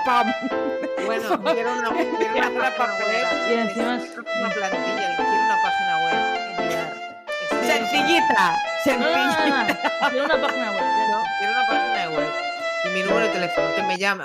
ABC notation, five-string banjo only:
X:1
M:3/4
L:1/8
Q:1/4=129
K:Em
V:1 name="Five-string banjo"
z2 [CEGA] z [CEGA] z | z2 [B,^DFA] z [B,DFA] z | z2 [B,DEG] z [B,DEG] z | [K:Am] z2 [B,CEA] z [B,CEA] z |
z2 [A,CFA] z [A,CFA] z | z2 [A,DFA] z [A,DFA] z | z2 [B,E^GB] z [B,EGB] z | z2 [CEAc] z [CEAc] z |
z2 [DFBd] z [DFBd] z | z2 [E^GBd] z [EGBd] z |]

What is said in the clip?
spam. Bueno, quiero una, quiero una página web. Y encima es sí. una plantilla, el quiero una página web, enviar. Eso Sencillita, No, no, no, sencillita. no, quiero una página web, ya está. quiero una página de web y mi número de teléfono, que me llame.